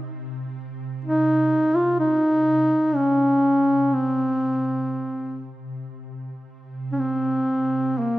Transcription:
Already playing: ambient pad C3
1.05 duduk D#4
1.75 duduk F4
2.00 duduk D#4
2.95 duduk C#4
3.93 duduk C4
5.98 ambient pad C3
6.92 duduk C#4
6.99 duduk C4
7.99 duduk A#3

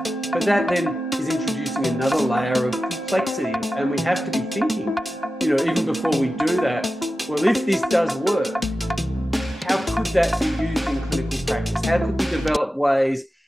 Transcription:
Already playing: synth drone C4
0.05 synth pluck A3, closed hi-hat
0.23 closed hi-hat
0.33 low woodblock
0.41 synth pluck A3, closed hi-hat
0.59 synth pluck E4
0.68 low woodblock
0.76 closed hi-hat
0.86 low woodblock
1.12 synth pluck C4, closed hi-hat
1.30 synth pluck E4, closed hi-hat
1.48 synth pluck A3, closed hi-hat
1.66 closed hi-hat
1.76 low woodblock
1.84 synth pluck E3, closed hi-hat
2.02 closed hi-hat
2.04 closed hi-hat
2.07 closed hi-hat
2.09 closed hi-hat
2.12 closed hi-hat, low woodblock
2.13 closed hi-hat
2.15 closed hi-hat
2.17 synth pluck A3, closed hi-hat
2.37 low woodblock
2.55 synth pluck A3, closed hi-hat
2.73 synth pluck E4, closed hi-hat
2.83 low woodblock
2.91 closed hi-hat
3.08 closed hi-hat
3.19 low woodblock
3.27 synth pluck C4, closed hi-hat
3.44 synth pluck E4
3.54 low woodblock
3.62 synth pluck A3, closed hi-hat
3.72 low woodblock
3.98 synth pluck E3, closed hi-hat
4.16 closed hi-hat
4.33 synth pluck A3, closed hi-hat
4.52 closed hi-hat
4.61 low woodblock
4.69 synth pluck A3, closed hi-hat
4.87 synth pluck E4
4.97 low woodblock
5.06 closed hi-hat
5.23 low woodblock
5.41 synth pluck C4, closed hi-hat
5.58 synth pluck E4, closed hi-hat
5.68 low woodblock
5.76 synth pluck A3, closed hi-hat
5.94 closed hi-hat
6.05 low woodblock
6.12 synth pluck E3, closed hi-hat
6.40 low woodblock
6.47 synth pluck A3, closed hi-hat
6.58 low woodblock
6.84 synth pluck A3, closed hi-hat
7.01 synth pluck E4, closed hi-hat
7.19 closed hi-hat
7.37 closed hi-hat
7.47 low woodblock
7.55 synth pluck C4, closed hi-hat
7.72 synth pluck E4, closed hi-hat
7.83 low woodblock
7.91 synth pluck A3, closed hi-hat
8.08 closed hi-hat, low woodblock
8.26 synth pluck A4, closed hi-hat
8.45 closed hi-hat
8.55 low woodblock
8.62 detuned saw bass A1, synth pluck A3, kick, closed hi-hat
8.81 closed hi-hat
8.90 kick, low woodblock
8.98 detuned saw bass C2, synth pluck E3, closed hi-hat
9.33 synth pluck A3, snare, closed hi-hat
9.62 kick
9.69 synth pluck A3, snare, closed hi-hat
9.87 detuned saw bass A1, synth pluck E4, closed hi-hat
9.97 low woodblock
10.05 kick, closed hi-hat
10.23 closed hi-hat
10.28 closed hi-hat
10.33 closed hi-hat, low woodblock
10.37 synth pluck C4, snare, closed hi-hat
10.41 closed hi-hat
10.59 synth pluck E4
10.76 synth pluck A3, snare, closed hi-hat
10.86 low woodblock
10.94 detuned saw bass A1
11.12 synth pluck E3, closed hi-hat
11.31 closed hi-hat
11.34 closed hi-hat
11.36 closed hi-hat
11.39 closed hi-hat
11.48 detuned saw bass A1, synth pluck A3, kick, closed hi-hat
11.66 closed hi-hat
11.75 kick, low woodblock
11.83 detuned saw bass C2, synth pluck A3, closed hi-hat
12.02 synth pluck E4
12.19 snare, closed hi-hat
12.37 detuned saw bass G1
12.48 kick

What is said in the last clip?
But that then is introducing another layer of complexity. And we have to be thinking, you know, even before we do that, well, if this does work, how could that be used in clinical practice? How could we develop ways